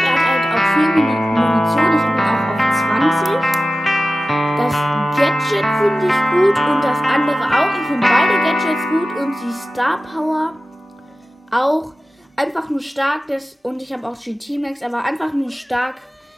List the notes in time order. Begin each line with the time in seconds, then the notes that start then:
Already playing: E3 G3 E4 F#4
0.16 E4
0.57 G3
0.97 A2
1.37 E3
1.78 C4
2.18 G3
2.59 C4
3.01 E3
3.43 C4
3.86 G4
4.29 D3
4.73 D3
5.17 C4
5.63 A3
6.10 C4
6.56 D3
7.04 C4
7.53 G4
8.02 G3 B3 D4
8.06 F#4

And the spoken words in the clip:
Er hat halt auch viel Munition. Ich habe ihn auch auf 20. Das Gadget finde ich gut und das andere auch. Ich finde beide Gadgets gut und die Star Power auch einfach nur stark. Das, und ich habe auch GT Max, aber einfach nur stark